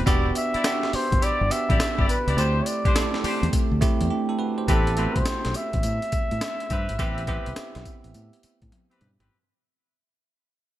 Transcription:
0.06 E1 B3 D4 E4 F#4 G4 D5, kick, closed hi-hat, tambourine
0.35 E5, closed hi-hat, tambourine
0.54 E4 G4 D5, muted fingered electric bass stroke, closed hi-hat
0.64 B3 D4 F#4 G4, snare, closed hi-hat, tambourine
0.83 snare
0.93 C5, muted fingered electric bass stroke, open hi-hat
1.12 G1, kick, closed hi-hat
1.22 E4 G4 D5, closed hi-hat, tambourine
1.41 G1
1.50 B3 D4 F#4 G4 E5, closed hi-hat, tambourine
1.69 A1 E4 G4 D5, kick, closed hi-hat
1.80 muted fingered electric bass stroke, snare, closed hi-hat, tambourine
1.98 G1 E4 G4 D5, kick
2.09 B4, closed hi-hat, tambourine
2.27 C#2 E4 G4 D5, closed hi-hat
2.37 D2 A3 C4 D4 E4 G4 C5, closed hi-hat, tambourine
2.62 C#5
2.66 D5, closed hi-hat, tambourine
2.85 D4 G4 C5, muted fingered electric bass stroke, kick, closed hi-hat
2.95 A3 C4 E4 A4, snare, closed hi-hat, tambourine
3.14 snare
3.24 D4 G4 C5, muted fingered electric bass stroke, open hi-hat
3.43 E2, closed hi-hat
3.53 muted fingered electric bass stroke, kick, closed hi-hat, tambourine
3.71 D2
3.81 A3 C4 E4 G4, kick, closed hi-hat, tambourine
4.01 E2, closed hi-hat
4.11 D4 G4
4.29 E4 A4
4.39 F#4 B4
4.58 G4 C5
4.68 A1 B3 C4 E4 G4 A4 B4, kick, closed hi-hat, tambourine
4.87 closed hi-hat
4.97 A3 C4 E4 F#4 G4 B4, closed hi-hat
5.16 C2 C5, kick, closed hi-hat
5.25 snare, closed hi-hat, tambourine
5.45 B1, snare, closed hi-hat
5.54 E5, closed hi-hat, tambourine
5.73 A1, kick, closed hi-hat
5.83 A2, closed hi-hat, tambourine
6.02 closed hi-hat
6.12 muted fingered electric bass stroke, kick, closed hi-hat, tambourine
6.31 A2, closed hi-hat
6.41 snare, closed hi-hat, tambourine
6.60 closed hi-hat
6.70 G2 C4 G4 B4, kick, closed hi-hat, tambourine
6.89 G#1, closed hi-hat
6.98 A1 B3 C4 E4 G4 B4, kick, closed hi-hat, tambourine
7.18 closed hi-hat
7.27 B3 C4 E4 G4 B4, kick, closed hi-hat
7.46 C2, closed hi-hat
7.56 muted fingered electric bass stroke, snare, closed hi-hat, tambourine
7.75 B1, snare, closed hi-hat
7.85 kick, closed hi-hat, tambourine
8.04 A1, closed hi-hat
8.14 A2, closed hi-hat, tambourine
8.33 closed hi-hat
8.43 muted fingered electric bass stroke, closed hi-hat, tambourine
8.62 A2, kick, closed hi-hat
8.72 closed hi-hat, high tom
8.90 C4 G4 B4, closed hi-hat
9.01 G2, closed hi-hat, mid tom
9.20 G#1 C4 G4 B4, closed hi-hat, floor tom

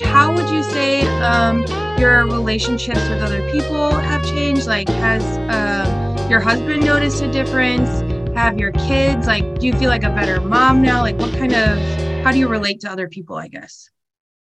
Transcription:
0.03 G#2 F#3 C4 D#4 F#4 A#4 C5, kick, closed hi-hat
0.09 G#4
0.35 F#4 A#4 C5, closed hi-hat
0.41 G#4
0.67 F#4 A#4 C5, snare, closed hi-hat
0.73 C5
0.99 D#2 F#3 C4 D#4 F#4 A#4 C5, closed hi-hat
1.03 C5, snare
1.31 G#2 F#3 C4 D#4 F#4 A#4 C5, closed hi-hat
1.64 F#4 A#4 C5, closed hi-hat
1.68 G#4, snare
1.95 C2 G#2 F#3 C4 D#4 F#4 A#4 C5, kick, closed hi-hat
2.28 F#3 C4 D#4 F#4 A#4 C5, closed hi-hat
2.60 F#4 A#4 C5, closed hi-hat
2.65 A#4
2.92 C#2 F#3 C4 D#4 F#4 A#4 D#5, closed hi-hat
2.96 C5, snare
3.24 F#4 A#4 C5, closed hi-hat
3.57 F#4 A#4 C5 D#5, closed hi-hat
3.89 D#2 D#3 A#3 C#4 F4 G4 C#5, kick, closed hi-hat
4.23 F4 G4 C#5, closed hi-hat
4.55 F4 G4 C#5, closed hi-hat
4.86 A#1 A#3 C#4 F4 F#4 G4 C#5, snare, closed hi-hat
5.18 D#3 A#3 C#4 F4 G4 C#5, closed hi-hat
5.22 D#4
5.51 C#4 F4 G4 C#5, closed hi-hat
5.82 G1 D#3 A#3 C#4 F4 G4 C#5, kick, closed hi-hat
5.86 A#3
6.15 F#3 A#3 C#4 F4 G4 C#5, closed hi-hat
6.46 F4 G4 C#5, closed hi-hat
6.51 D#3
6.80 G#1 C#3 A#3 C#4 F4 G4 C#5, snare, closed hi-hat
7.12 F4 G4 C#5, closed hi-hat
7.17 D#3
7.43 F4 G4 C#5, closed hi-hat
7.76 A#1 D#3 A#3 C#4 F4 G4 C#5, kick
7.94 kick
8.09 F4 G4 C#5, kick
8.27 kick
8.43 F4 G4 C#5, kick
8.59 kick
8.74 D#2 A#3 C#4 F4 G4 C#5, kick
8.91 kick
9.06 D#3 A#3 C#4 F4 G4 C#5, kick
9.24 kick
9.39 F4 G4 C#5, kick
9.56 kick
9.71 C2 D#3 A#3 C#4 F4 G4 C#5, kick
9.88 kick
10.03 A#3 C#4 F4 G4 D#5, kick
10.22 snare
10.36 F4 G4 C#5, kick
10.54 snare
10.69 A#1 A#3 C#4 F4 G4 C#5, kick
10.87 snare
11.01 F4 G4 C#5, kick
11.19 snare
11.33 F4 G4 C#5, kick
11.51 snare
11.66 D#2 F4 G4 C#5, kick, crash
11.98 F4 G4 C#5, closed hi-hat
12.30 F4 G4 C#5, closed hi-hat

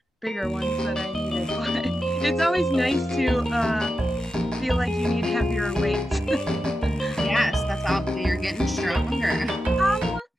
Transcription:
0.27 A#4
0.43 D#2, long guiro
0.62 C5
0.78 A#3 D#4 G4, short guiro
0.96 D5, short guiro
1.13 D#2 D#5, long guiro
1.31 A#3 D#4 F4 D5
1.49 D#2 A#3 D#4 G4 D#5, short guiro
1.66 A#3 D#4 G4 D5, short guiro
1.85 F2, long guiro
2.02 C5
2.20 C4 F4 G#4, short guiro
2.38 short guiro
2.55 F2 C5, long guiro
2.73 C4 F4 G#4 D#5
2.91 F2 C4 F4 A#4 F5, short guiro
3.09 C4 F4 G#4, short guiro
3.27 D#2 A#4, bombo low, bombo rim, long guiro
3.46 A#4
3.62 A#3 D#4 G4, bombo rim, high conga, short guiro
3.80 A#3 D#4 G4 D5, bombo rim, short guiro
3.98 A#1 C5, bombo low, bombo rim, long guiro
4.18 A#4
4.34 A#1 A#3 D#4 G4, bombo rim, high conga, short guiro
4.52 bombo rim, short guiro
4.69 F2 A#4, bombo low, bombo rim, long guiro
4.87 G#4
5.04 C4 F4 G#4, bombo rim, high conga, short guiro
5.22 C4 F4 G#4, bombo rim, high conga, short guiro
5.40 C2, bombo low, bombo rim, long guiro
5.75 C2 C4 F4 G#4, bombo low, bombo rim, high conga, short guiro
5.93 G#4, bombo rim, short guiro
6.11 G2 G4, bombo low, bombo rim, long guiro
6.28 D5
6.47 A#3 D4 G4, bombo rim, high conga, short guiro
6.64 A#3 D4 G4, bombo rim, high conga, short guiro
6.81 D2 A#4, bombo low, bombo rim, long guiro
7.00 C5
7.17 D2 A#3 D4 A#4 D5, bombo rim, high conga, short guiro
7.35 D5, bombo rim, short guiro
7.53 C2 D#5, bombo low, bombo rim, long guiro
7.88 C4 D#4 G4, bombo rim, high conga, short guiro
8.06 C4 D#4 G4, bombo rim, short guiro
8.24 G2, bombo low, bombo rim, long guiro
8.59 G2 C4 D#4 G4, bombo low, bombo rim, high conga, short guiro
8.77 G4, bombo rim, short guiro
8.90 C5
8.95 D#2 A#4, bombo low, bombo rim, high timbale, long guiro
9.12 A#4
9.30 A#3 D#4 G4, bombo rim, high conga, high timbale, short guiro
9.48 A#3 D#4 G4 D5, bombo rim, high timbale, short guiro
9.65 A#1 C5, bombo low, bombo rim, high timbale, long guiro
10.01 A#1 A#3 D#4 F4 A#4, bombo rim, high conga, high timbale, short guiro

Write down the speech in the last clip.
bigger ones that I needed. But it's always nice to uh, feel like you need heavier weights. yes, that's all. You're getting stronger. How